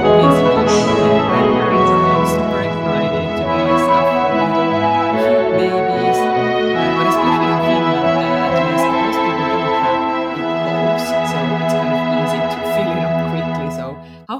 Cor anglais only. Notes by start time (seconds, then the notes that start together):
0.04 G#4
0.23 C#5
0.46 B4
0.57 A4
0.66 G#4
0.87 E4
0.98 G#4
1.19 A4
1.29 F#4
1.40 G#4
1.61 F#4
1.70 F#4
2.15 E4